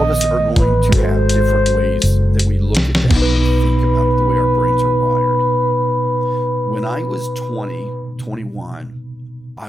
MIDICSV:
0, 0, Header, 1, 5, 480
1, 0, Start_track
1, 0, Key_signature, 5, "major"
1, 0, Tempo, 727273
1, 607, Time_signature, 6, 3, 24, 8
1, 6320, End_track
2, 0, Start_track
2, 0, Title_t, "Flugelhorn"
2, 0, Program_c, 0, 56
2, 0, Note_on_c, 0, 75, 97
2, 353, Note_off_c, 0, 75, 0
2, 389, Note_on_c, 0, 71, 69
2, 602, Note_off_c, 0, 71, 0
2, 632, Note_on_c, 0, 72, 82
2, 1553, Note_off_c, 0, 72, 0
2, 2065, Note_on_c, 0, 71, 71
2, 5337, Note_off_c, 0, 71, 0
2, 6320, End_track
3, 0, Start_track
3, 0, Title_t, "Tine electric piano"
3, 0, Program_c, 1, 4
3, 0, Control_c, 1, 64, 127
3, 0, Note_on_c, 1, 51, 58
3, 0, Note_on_c, 1, 59, 52
3, 0, Note_on_c, 1, 71, 53
3, 0, Note_on_c, 1, 75, 63
3, 569, Note_off_c, 1, 51, 0
3, 579, Note_off_c, 1, 59, 0
3, 588, Note_on_c, 1, 56, 54
3, 589, Note_off_c, 1, 71, 0
3, 607, Note_on_c, 1, 66, 51
3, 615, Control_c, 1, 64, 0
3, 621, Note_off_c, 1, 75, 0
3, 626, Note_on_c, 1, 69, 51
3, 648, Note_on_c, 1, 71, 52
3, 671, Note_off_c, 1, 71, 0
3, 690, Note_on_c, 1, 72, 55
3, 740, Control_c, 1, 64, 127
3, 2001, Note_on_c, 1, 47, 66
3, 2011, Note_off_c, 1, 56, 0
3, 2021, Note_off_c, 1, 66, 0
3, 2030, Note_off_c, 1, 69, 0
3, 2041, Note_on_c, 1, 59, 57
3, 2055, Control_c, 1, 64, 0
3, 2062, Note_off_c, 1, 72, 0
3, 2083, Note_on_c, 1, 63, 55
3, 2123, Note_on_c, 1, 71, 62
3, 2161, Control_c, 1, 64, 127
3, 5273, Note_off_c, 1, 47, 0
3, 5313, Note_off_c, 1, 59, 0
3, 5355, Note_off_c, 1, 63, 0
3, 5395, Note_off_c, 1, 71, 0
3, 6320, End_track
4, 0, Start_track
4, 0, Title_t, "Fingered electric bass"
4, 0, Program_c, 2, 33
4, 0, Note_on_c, 2, 34, 70
4, 347, Note_off_c, 2, 34, 0
4, 376, Note_on_c, 2, 33, 79
4, 588, Note_off_c, 2, 33, 0
4, 615, Note_on_c, 2, 32, 93
4, 1305, Note_off_c, 2, 32, 0
4, 1341, Note_on_c, 2, 30, 69
4, 1819, Note_off_c, 2, 30, 0
4, 1819, Note_on_c, 2, 36, 72
4, 2030, Note_off_c, 2, 36, 0
4, 2056, Note_on_c, 2, 35, 73
4, 5328, Note_off_c, 2, 35, 0
4, 6320, End_track
5, 0, Start_track
5, 0, Title_t, "Drums"
5, 139, Note_on_c, 9, 42, 50
5, 205, Note_off_c, 9, 42, 0
5, 371, Note_on_c, 9, 36, 84
5, 372, Note_on_c, 9, 42, 41
5, 437, Note_off_c, 9, 36, 0
5, 438, Note_off_c, 9, 42, 0
5, 610, Note_on_c, 9, 36, 80
5, 611, Note_on_c, 9, 42, 63
5, 676, Note_off_c, 9, 36, 0
5, 677, Note_off_c, 9, 42, 0
5, 854, Note_on_c, 9, 42, 46
5, 920, Note_off_c, 9, 42, 0
5, 1095, Note_on_c, 9, 42, 32
5, 1161, Note_off_c, 9, 42, 0
5, 1332, Note_on_c, 9, 42, 59
5, 1398, Note_off_c, 9, 42, 0
5, 1580, Note_on_c, 9, 42, 41
5, 1646, Note_off_c, 9, 42, 0
5, 1812, Note_on_c, 9, 42, 37
5, 1825, Note_on_c, 9, 38, 79
5, 1878, Note_off_c, 9, 42, 0
5, 1891, Note_off_c, 9, 38, 0
5, 1946, Note_on_c, 9, 38, 63
5, 2012, Note_off_c, 9, 38, 0
5, 2049, Note_on_c, 9, 49, 63
5, 2051, Note_on_c, 9, 36, 76
5, 2115, Note_off_c, 9, 49, 0
5, 2117, Note_off_c, 9, 36, 0
5, 6320, End_track
0, 0, End_of_file